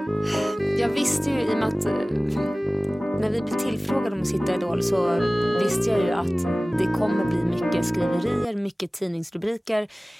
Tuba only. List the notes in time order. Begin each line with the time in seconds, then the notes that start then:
0.06 G#1
0.57 G1
1.07 G1
1.59 G1
2.10 D2
2.62 G1
3.13 G1
3.65 G1
4.16 D2
4.68 A#1
5.18 A#1
5.69 A#1
6.20 F2
6.72 A#1
7.24 A#1
7.73 A#1
8.25 G1